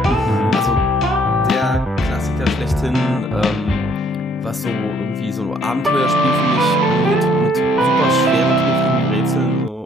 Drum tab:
HH |o-o-o-o-|o-o-o-o-|--------|--------|
SD |--o---o-|--o---o-|--------|--------|
BD |o--o---o|o--o---o|--------|--------|

HH |--------|
SD |--------|
BD |--------|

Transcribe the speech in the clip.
Mhm. Also der Klassiker schlechthin, ähm, was so irgendwie so ein Abenteuerspiel für mich angeht, mit super schweren, kniffligen Rätseln so